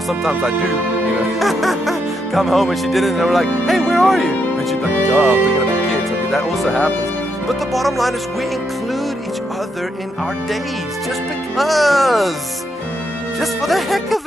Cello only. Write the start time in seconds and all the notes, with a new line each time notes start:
Already playing: F4
1.05 E4
1.47 D4
2.34 C4
3.19 A#3
4.83 G4
5.67 F4
6.44 E4
6.51 D4
7.39 F4
8.34 E4
10.17 A4
11.46 G4
11.90 F4
12.80 A#4
14.07 A4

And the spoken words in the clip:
sometimes I do, you know, come home and she didn't, and I'm like, hey, where are you? And she'd be like, duh, I'm picking up the kids. Okay, that also happens. But the bottom line is we include each other in our days just because, just for the heck of